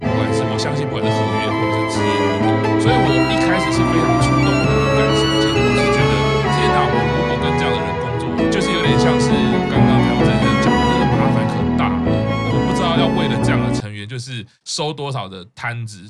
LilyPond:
<<
  \new Staff \with { instrumentName = "Violin" } { \time 2/4 \key a \minor \tempo 4 = 132 a''4. r8 | e''8 d'''8 c'''4 | b''4 g''8 a''8 | g''8 f'''8 e'''8 c'''8 |
d'''4. f'''8 | \key a \major e'''4 fis'''4 | e'''8 d'''8 cis'''4 | b''8 a''8 gis''16 fis''8. |
gis''4 r4 | e''8 cis'''8 b''4 | a''8 fis''8 gis''8 fis''8 | e''8 cis'''8 b''8. gis''16 |
a''4 r4 | e''8 cis'''8 b''4 | a''4. r8 | }
  \new Staff \with { instrumentName = "Grand piano" } { \time 2/4 \key a \minor a,16 c'16 a'16 e''16 a''16 c''16 a'16 e'16 | a,16 c'16 a'16 e''16 a''16 c''16 a'16 e'16 | gis,16 d'16 b'16 e''16 a,16 c'16 a'16 e''16 | c,16 c'16 g'16 e''16 g''16 c''16 g'16 e'16 |
b,,16 d'16 g'16 f''16 c,16 c'16 g'16 e''16 | \key a \major cis,16 a16 cis''16 e''16 cis'''16 a'16 cis''16 e'16 | b,,16 gis16 d''16 gis''16 cis,16 a16 e''16 a'16 | d,16 a16 d''16 fis''16 d,16 b16 d''16 fis''16 |
e,16 b16 b'16 e''16 b''16 b'16 e'16 b16 | <a,, a, cis' e' a'>4 <cis, cis cis' e' a'>4 | <fis,, fis, cis' fis' a'>4 <b,, b, d' fis' b'>4 | <cis, cis cis' e' a'>4 <d, d b fis'>4 |
<e,, e, cis' e' a'>4 <e,, e, b e' gis'>4 | <a,, a, cis' e' a'>4 <cis, cis cis' e' a'>4 | <fis,, fis, cis' fis' a'>4 <b,, b, d' fis' b'>4 | }
  \new Staff \with { instrumentName = "Viola" } { \time 2/4 \key a \minor a'4. r8 | e'4 e'4 | d'8 d'8 e'4 | e'2 |
f'4 g'4 | \key a \major a'2 | gis'4 a'4 | fis'4 b'4 |
b'4. r8 | a'2 | fis'4 d'4 | a4 b4 |
cis'4 gis8 r8 | cis'4 a4 | cis'4 d'4 | }
  \new Staff \with { instrumentName = "Cello" } { \time 2/4 \key a \minor c'4. r8 | a'4 e'4 | gis'4 e'4~ | e'2~ |
e'4 d'4 | \key a \major cis'4 e'4 | gis'4 a'4 | fis'4 b'4 |
gis'4. r8 | e8 cis'8 b4 | a8 fis8 gis8 fis8 | e8 cis'8 b8. gis16 |
a4 r4 | e8 cis'8 b4 | a4. r8 | }
>>